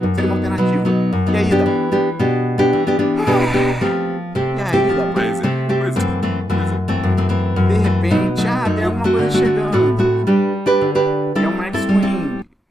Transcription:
0.03 F#2
0.17 F#3 B3 D#4
0.58 B2 F#3 B3 D#4
0.85 F#3 B3 D#4
1.13 F#2
1.26 F#3 B3 D#4
1.51 B3 D4 G4
1.66 E3
1.92 B3 D4 G4
2.19 B2 B3 D4 G4
2.58 B3 D4 G4
2.73 E3
2.87 B3 D4 G4
2.99 B3 D4 G4
3.27 B2 B3 D4 G4
3.53 B3 D4 G4
3.81 F3 A3 C4 G4
4.35 C3 A3 C4 G4
4.73 A3 C4 G4
4.89 F3
5.16 A3 C4 G4
5.43 C3 A3 C4 G4
5.69 A3 C4 G4
5.96 F#2 E3 A3 C4
6.22 E3 A3 C4
6.49 F#2 E3 A3 C4
6.88 E3 A3 C4
7.03 F#2
7.17 E3 A3 C4
7.29 E3 A3 C4
7.56 F#2
7.84 E3 A3 C4
8.10 B2 F#3 A3 D#4
8.37 F#3 A3 D#4
8.65 F#2 F#3 A3 D#4
9.04 A3 C4 F#4
9.19 D3
9.34 A3 C4 F#4
9.45 A3 C4 F#4
9.72 A2 A3 C4 F#4
9.99 A3 C4 F#4
10.27 G3 D4 G4 B4
10.66 D4 G4 B4
10.81 D3
10.95 D4 G4 B4
11.35 G3 C4 E4 A4
11.73 C4 E4 A4
11.89 G3
12.02 C4 E4 A4

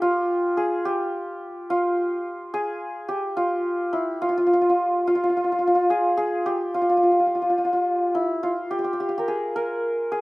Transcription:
Already playing: G4
0.02 F4
0.57 G#4
0.85 G4
1.70 F4
2.54 G#4
3.09 G4
3.37 F4
3.93 E4
4.22 F4
4.29 F4
4.37 F4
4.47 F4
4.53 F4
4.61 F4
4.69 F4
5.07 F4
5.15 F4
5.24 F4
5.30 F4
5.37 F4
5.44 F4
5.52 F4
5.59 F4
5.67 F4
5.75 F4
5.90 G#4
6.17 G#4
6.46 G4
6.74 F4
6.81 F4
6.89 F4
6.97 F4
7.03 F4
7.11 F4
7.20 F4
7.27 F4
7.35 F4
7.42 F4
7.50 F4
7.58 F4
7.65 F4
7.73 F4
8.15 E4
8.43 F4
8.71 G4
8.79 G4
8.84 G4
8.93 G4
9.00 G4
9.09 G4
9.18 G4 A#4
9.28 G#4
9.56 A#4
10.12 G#4

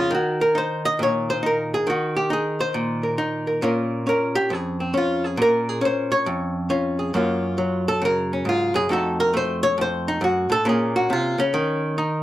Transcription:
Already playing: F2 C#3 F4
0.11 D#3 F#4
0.41 A#4
0.55 D#4 C5
0.85 D#5
0.99 A#2 C#5
1.30 C5
1.43 D#4 A#4
1.74 G#4
1.87 D#3 F#4
2.17 G4
2.30 D#4 G#4
2.60 C5
2.74 A#2
3.03 A#4
3.18 D#4
3.47 A#4
3.62 A#2 C#4 F4 A#4
4.07 C#4 A#4
4.35 G4
4.50 F2 G#4
4.80 C4
4.94 C#4 F4
5.24 G#4
5.37 A#2
5.42 A#4
5.69 G#4
5.81 C#4 C5
6.12 C#5
6.26 F2
6.70 C#4 F4
6.99 G#4
7.14 F#2 F#3 A#3 C#4 F4
7.58 F#3
7.88 A4
8.02 C#3 A#4
8.33 C#4
8.45 G#2 F4
8.74 F#2 G#4
8.89 F2 A3 D#4 F#4 A4
9.20 A#4
9.34 A3 C5
9.63 C#5
9.78 F2 C5
10.08 D#4
10.21 F#2 F#4
10.50 A2 A4
10.65 A#2 A#3 C#4 G#4
10.96 F#4
11.10 C3 F4
11.38 C#3 C#4
11.54 D#3
11.98 D#4

